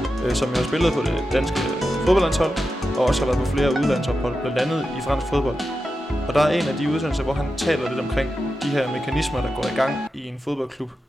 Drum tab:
HH |xxxxxxoxxxxxxxox|xxxxxxxxxxxxxxox|----------------|----------------|
CP |----x-------x---|----x-----------|----------------|----------------|
SD |----o-------o---|----o-----------|----o-------o---|----o-------o---|
T1 |----------------|------------o---|----------------|----------------|
T2 |----------------|--------------o-|----------------|----------------|
FT |----------------|---------------o|----------------|----------------|
BD |o-------o-o-----|o-------o-o-----|o-------o-o-----|o-------o-o-----|

HH |----------------|
CP |----------------|
SD |----o-------o---|
T1 |----------------|
T2 |----------------|
FT |----------------|
BD |o-------o-o-----|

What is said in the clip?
øh, som jo har spillet på det danske fodboldlandshold, og også har været på flere udlandsophold, blandt andet i fransk fodbold. Og der er en af de udsendelser, hvor han taler lidt omkring de her mekanismer, der går i gang i en fodboldklub,